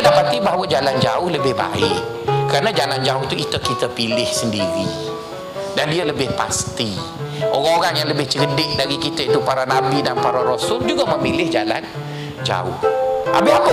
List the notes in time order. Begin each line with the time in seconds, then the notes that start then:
0.05 D3 D5
0.28 E3
0.50 F#3
0.72 G3
0.93 A3 C5
1.38 F#3
1.60 E3
1.82 A#2 A#4
1.90 G#4
1.96 A#4
2.27 C#3 G#4
2.73 B2 G4
2.95 C3
3.18 D3
3.41 E3
3.64 B3 F#4
4.11 G3 D#4
4.36 F#3
4.59 E3 E4
4.83 D3
5.07 E3
5.32 F#3
5.56 G3
5.80 B3
6.02 A3
6.26 G3
6.50 F#3
6.97 E3
7.19 D3
7.41 A3 E4
7.89 C3
8.39 D3 E4 B4
8.84 E3
9.27 C3 C4 A4
9.71 D3 B3 G4
9.94 A3 F4
10.16 E3 B3 G#4
10.39 C4 A4
10.62 F3 B3 G#4
10.84 A3 F4
11.06 E3 G#3 E4
11.94 D3
12.38 C3
12.82 A2 C4 A4
13.26 E3 E4 C5
13.47 F4 D5